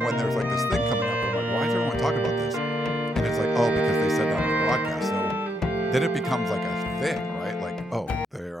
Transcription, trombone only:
0.11 A#3
0.72 A#3
1.32 A#3
2.54 A#3
3.15 A#3
5.61 A3
6.23 A3
8.08 A#3

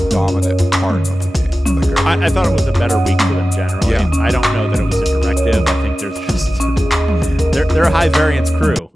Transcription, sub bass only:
0.12 F#2
1.35 C#2
1.98 F#2
3.82 D#2
4.44 G#2
5.05 C#2
6.29 A#1
6.91 D#2

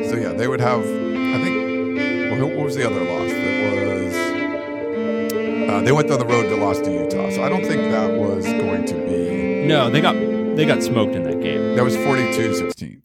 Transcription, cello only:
0.61 A3
1.15 C4
1.96 D4
2.77 C4
3.30 D4
4.12 E4
4.93 A3
5.47 A#3
6.29 C4
7.10 G3
7.63 A3
8.44 A#3
9.26 G3
9.80 A3
10.61 A#3
11.41 A3
11.95 C4

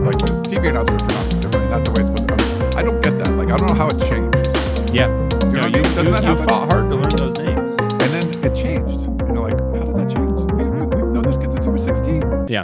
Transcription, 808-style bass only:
0.01 F3
0.13 A#1
0.56 C#2
0.88 A#1
1.09 C#3
1.21 A#1
1.42 A#2
1.53 C2
1.74 D#2
1.86 C2
2.17 A#1
2.29 C2
2.50 G2
2.60 C2
3.04 C3
3.25 C#2
3.58 C#2
3.80 C#3
3.90 C#2
4.01 C2
4.33 C#2
4.66 C#2
4.88 F2
4.98 C2
5.31 C2
5.74 C2
5.96 G2
6.06 C2
6.71 A#1
6.92 F3
7.04 A#1
7.47 C#2
8.43 C2
8.65 D#2
8.76 C2
9.08 A#1
9.19 C2
9.41 G2
9.51 C2
9.94 C3
10.16 C#2
10.49 C#2
10.70 C#3
10.81 C#2
10.92 C2
11.24 C#2
11.57 C#2
11.78 F2
11.88 C2
12.21 C2

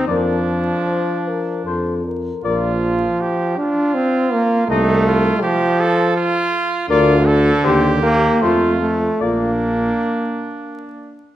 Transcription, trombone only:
0.08 F3
2.44 F3
3.57 D4
3.94 C4
4.33 A#3
4.67 A3
5.43 F3
6.89 D3
8.02 A#3
8.42 A3
8.81 A3
9.22 A#3

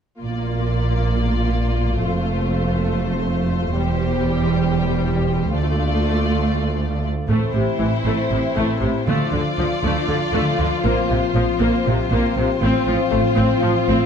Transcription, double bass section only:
0.22 A#1
1.98 F1
3.76 E1
5.53 D2
7.29 A1
7.54 A1
7.79 A1
8.05 A1
8.31 A1
8.57 A1
8.82 A1
9.07 D2
9.33 D2
9.59 D2
9.83 D2
10.08 D2
10.33 D2
10.59 D2
10.84 A#1
11.10 A#1
11.35 A#1
11.59 A#1
11.85 A#1
12.10 A#1
12.35 A#1
12.61 A1
12.87 A1
13.13 A1
13.38 A1
13.64 A1
13.88 A1

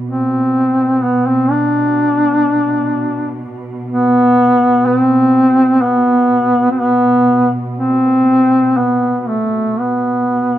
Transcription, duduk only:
0.07 C4
1.03 B3
1.27 C4
1.50 D4
3.91 B3
4.86 C4
5.82 B3
6.72 C4
6.80 B3
7.79 C4
8.77 B3
9.20 B3
9.28 A3
9.80 B3

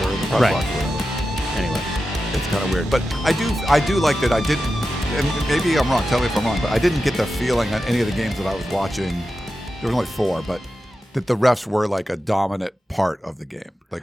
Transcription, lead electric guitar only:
0.03 C6
0.25 A5
0.34 C6
0.44 A5
0.55 G5
0.66 F5
0.84 A5
3.12 C6
3.31 A5
3.39 C6
3.51 A5
3.58 G5
3.68 F5
3.88 D6
5.30 D6
5.42 C6
5.51 D6
5.63 C6
5.73 A5
5.83 C6
5.92 A5
6.01 G#5
6.10 G5
6.19 A5
6.29 G#5
6.37 G5
6.46 F5
6.55 F5
7.14 A4
7.53 C5
7.72 D5
7.91 C5
8.12 D5
8.31 F5
8.49 D5
8.71 F5
8.91 G5
9.10 F5
9.28 G5
9.48 A5
9.68 G5
9.87 C6
11.42 D5
11.63 C5
11.73 D5
11.83 G5
11.91 D5
12.02 G5
12.10 A5
12.20 G5
12.31 A5
12.40 C6
12.60 C6

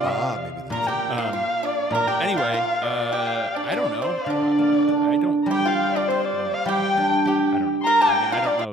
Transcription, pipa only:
Already playing: F4
0.72 A#4
0.88 G4
1.18 F4
1.33 F4
1.63 D4
1.95 A#4
2.08 G4
2.38 F4
2.54 F4
3.12 G4
3.56 D4
3.72 D4
4.02 C4
4.30 D4
5.51 G4
5.65 F4
5.96 D4
6.10 C4
6.45 A#3
6.68 G4
7.27 G4
7.87 A#4
8.02 G4
8.32 F4
8.44 D4
8.59 F4

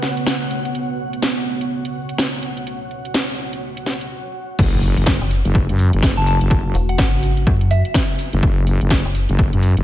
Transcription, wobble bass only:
4.59 F#1
4.97 F#1
5.45 F#1
5.69 F#2
5.93 F#1
6.17 F#1
6.41 F#1
8.33 F#1
8.43 F#1
8.81 F#1
9.29 F#1
9.53 F#2
9.77 F#1

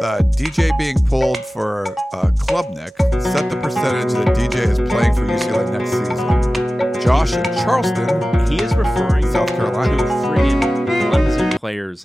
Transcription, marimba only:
Already playing: C#5
0.70 G#5
1.21 C#5
1.97 G#5
2.48 C#5
2.99 C#5
3.76 G#5
4.27 C#5
5.01 G#5
5.53 C#5
6.29 G#5
6.79 C#5
7.56 G#5
8.08 C#5
8.84 G#5
9.34 C#5
10.10 G#5
10.36 C#5
10.61 F5
11.12 C#5

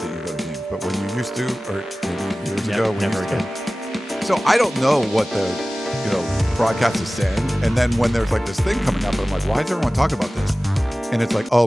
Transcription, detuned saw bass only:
Already playing: F1
0.82 G1
1.36 F1
2.03 C2
2.58 E2
3.00 C2
3.55 A#1
4.10 A#1
6.40 G1
8.19 G1
8.58 G1
8.85 F1
9.13 G1
10.37 G1
10.64 G2
10.77 C2

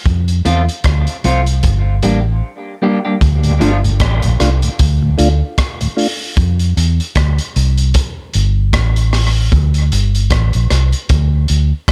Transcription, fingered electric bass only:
0.06 F2
0.46 E2
0.85 D2
1.25 C2
1.64 G1
2.04 A1
3.22 D2
3.62 G1
4.00 A1
4.25 A#1
4.40 C2
4.80 D2
5.19 D2
6.37 F2
6.77 E2
7.16 D2
7.56 C2
8.35 G1
8.73 A1
9.52 D2
9.93 G1
10.31 A1
10.55 A#1
10.71 C2
11.10 D2
11.50 D2

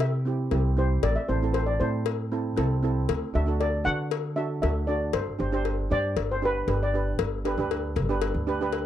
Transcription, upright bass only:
Already playing: C3
0.51 C2
1.03 A1
1.29 A1
1.81 A2
2.58 C2
3.09 D2
3.35 D2
3.86 D3
4.63 D2
5.14 G1
5.40 G1
5.91 G2
6.16 G1
6.68 G1
7.19 G1
7.57 D2
7.96 G1
8.34 D2

